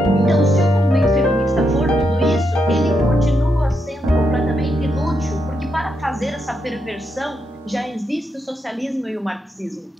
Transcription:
Already playing: A#4 D5 F5
0.05 G2 D3 F3 G3 A#3
0.25 F4 A#4 D5
0.38 D3 F3 G3 C4
0.57 A#4 D5 F5
0.91 D#5
1.02 C2 G4 A#4 D5
1.24 E4 G4 C5
1.56 D3 E3 G3 A#3
1.89 A#4 D#5 G5
2.00 F2
2.21 D#3 G3 G#3 A#3 D#5
2.34 F5
2.55 A#4 D#5 G5
2.67 D#3 G3 G#3 A#3
2.89 F4 G#4 D5
2.99 A#1 D3 F3 G#3 C4
3.70 E2
4.03 D#2 D#3
4.08 D#2 G3 D#5
4.15 D3

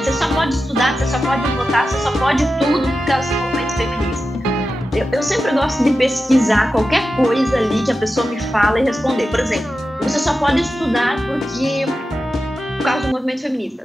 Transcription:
Already playing: C4 G4 A#4 D#5 D#6
0.07 C2 D#3 C4 G4, kick, closed hi-hat
0.19 A#1, snare
0.29 A#1 D#3 C4 G4 A#4 D5, kick, snare, closed hi-hat
0.36 D#5
0.53 C2, kick, closed hi-hat
0.75 C2 E3 A#3 C4 D#4 G4 A#4 D#5, snare, closed hi-hat
0.98 C2 C3 C4 G4 A#4 D5 E5 D6, kick, crash
1.22 F4, snare, closed hi-hat
1.44 G1 E3 C4 G4, kick, closed hi-hat
1.68 A#3 C4 E4 G4 A#4 E5, snare, closed hi-hat
1.91 E1 C3 A#3 E4 G#4, kick, closed hi-hat
2.03 G1, snare
2.14 A#1 C3 A#3 C4 E4 G4 A#4 E5, kick, snare, closed hi-hat
2.35 C2 F4, kick, closed hi-hat
2.41 E4
2.61 F3 A#3 C4 D#4 E4 G4 G#4 A#4 E5, snare, closed hi-hat
2.84 F1 C4 F4 G#4 C5 D#5 C6, kick, closed hi-hat
3.07 F1, snare, closed hi-hat
3.30 C2 F3 D#4 G#4, kick, closed hi-hat
3.53 C4 D#4 F4 G#4 D#5, snare, closed hi-hat
3.76 D2 F3 D#4 G#4, kick, closed hi-hat
3.98 D#2 F3 C4 D#4 F4 G#4 D#5, kick, snare
4.12 snare
4.23 C2
4.35 high tom
4.45 C2 F3 C4 D#4 F4 G#4 D#5, mid tom
4.69 B1, floor tom
4.81 floor tom
4.92 C2 C3 C4 D#4 G4 D#5, kick, snare, closed hi-hat
5.15 D4 F4 F5, closed hi-hat
5.26 C2
5.38 C4 D#4 G4 D#5 G5, snare, closed hi-hat
5.50 muted fingered electric bass stroke
5.61 D2 G4 G5, kick, closed hi-hat
5.85 C4 D#4 G4 D#5, snare, closed hi-hat
6.07 C2 G4 G5, closed hi-hat
6.31 D2 C4 D#4 G4 A#4, snare, closed hi-hat
6.54 A#1, kick, closed hi-hat
6.66 B1
6.73 E4
6.77 C2 C3 C4 D#4 F4 G4 D#5, kick, snare, closed hi-hat
7.00 F4 F5, closed hi-hat
7.13 C2
7.24 C4 D#4 G4 D#5, snare, closed hi-hat
7.36 muted fingered electric bass stroke
7.47 A#1, kick, closed hi-hat
7.70 G1 C4 D#4 G4 D#5, snare, closed hi-hat
7.93 G4 G5, closed hi-hat
8.04 D#2
8.16 C4 D#4 G4 D5 D#5, snare, closed hi-hat
8.22 D#5
8.39 C2 C4 D#4 G4, kick, closed hi-hat
8.51 D2
8.63 D#2 D#3 A#3 F4 G4 D#5, kick, snare, closed hi-hat
8.85 D4, closed hi-hat
8.97 D#2
9.03 D4
9.08 A#3 D#4 F4 G4 D#5, snare, closed hi-hat
9.20 muted fingered electric bass stroke
9.32 F2, kick, closed hi-hat
9.55 D#2 A#3 C4 F4 G4 D#5, snare, closed hi-hat
9.77 D#2, closed hi-hat
10.01 D2 A#3 D#4 F4 G4 D#5, snare, closed hi-hat
10.25 C#2, kick, closed hi-hat
10.36 D2
10.48 D#2 D#3 A#3 F4 G4 D#5, kick, snare, closed hi-hat
10.71 closed hi-hat
10.83 D#2
10.94 A#3 F4 G4 D#5, snare, closed hi-hat
11.07 muted fingered electric bass stroke
11.18 C2, kick, closed hi-hat
11.41 A#1 A#3 F4 G4 D#5, snare, closed hi-hat
11.64 D#3 A#3 G4, closed hi-hat
11.87 A#3 D4 F4 G4 A#4 F5, snare, closed hi-hat
12.10 D#2 A#3 D#4 F4 G4, kick, closed hi-hat
12.22 B1
12.34 C2 C3 C4 D#4 G4 D#5, kick, snare, closed hi-hat
12.56 F4 G4 F5, closed hi-hat
12.69 C2
12.79 C4 D#4 G4 D#5 G5, snare, closed hi-hat
12.92 muted fingered electric bass stroke
13.03 D2 G4 G5, kick, closed hi-hat

